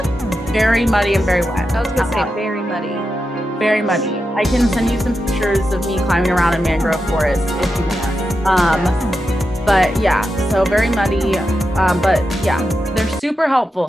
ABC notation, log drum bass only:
X:1
M:4/4
L:1/16
Q:"Swing 16ths" 1/4=109
K:Ab
V:1 name="Log drum bass" clef=bass
=B,,,3 ^A,,,3 B,,,2 ^D,, A,,,2 B,,, B,,,2 B,,,2 | z16 | A,,,3 A,,,3 G,,,2 A,,,3 B,,,3 A,,,2 | _G,,,3 G,,,2 A,,,2 G,,,3 A,,,4 G,,,2 |
=B,,,3 B,,,3 A,,,2 ^A,,,3 B,,,3 A,,,2 | D,,3 D,,2 E,,2 D,,3 E,,4 D,,2 |]